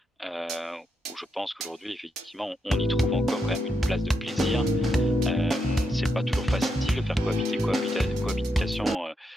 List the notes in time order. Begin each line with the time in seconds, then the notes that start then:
0.50 closed hi-hat
1.05 closed hi-hat
1.61 closed hi-hat
2.16 closed hi-hat
2.70 A1 A3 C4 E4 G4 B4, kick, closed hi-hat
2.99 kick, closed hi-hat
3.14 B1
3.28 snare, closed hi-hat
3.42 A1
3.55 closed hi-hat
3.69 G1
3.83 A1, kick, closed hi-hat
4.10 kick, closed hi-hat
4.27 snare
4.37 F#1 G#3 C#4 D#4 E4 A#4, snare, closed hi-hat
4.53 C#2
4.66 A1, closed hi-hat
4.81 A#1, snare
4.93 B1 A3 C4 D#4 F#4 B4, kick, closed hi-hat
5.22 closed hi-hat
5.36 A1
5.51 snare, closed hi-hat
5.64 C2
5.77 kick, closed hi-hat
5.92 B1
6.05 B2, kick, closed hi-hat
6.33 kick, snare, closed hi-hat
6.48 B1, kick, snare
6.62 snare, closed hi-hat
6.75 C2
6.89 A1, kick, closed hi-hat
7.03 G#1
7.16 A1 A3 C4 E4 G4 B4, kick, crash
7.32 closed hi-hat
7.45 closed hi-hat
7.59 A1, closed hi-hat
7.74 snare
7.88 snare, closed hi-hat
8.00 G1, kick, closed hi-hat
8.16 closed hi-hat
8.28 B1, closed hi-hat
8.45 closed hi-hat
8.56 A1, kick, closed hi-hat
8.72 closed hi-hat
8.83 F#1 G#3 C#4 D#4 E4 A#4, snare